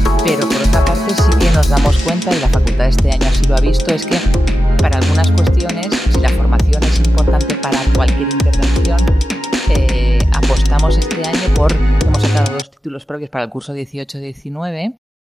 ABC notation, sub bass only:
X:1
M:4/4
L:1/16
Q:"Swing 16ths" 1/4=133
K:Fm
V:1 name="Sub bass" clef=bass
_G,,, z4 G,,,3 z3 D,, G,,, z G,,,2 | F,,, z4 F,,,3 F,,,4- F,,, F,,,3 | F,,, z4 F,,,3 F,,,2 F,,6 | B,,, z4 B,,,3 B,,,4- B,,, B,,,3 |
B,,, z4 B,,,3 z3 F,,, B,,, z B,,,2 | A,,, z4 A,,,3 A,,,4- A,,, A,,,3 | A,,, z4 A,,,3 A,,,2 A,,4 z2 |]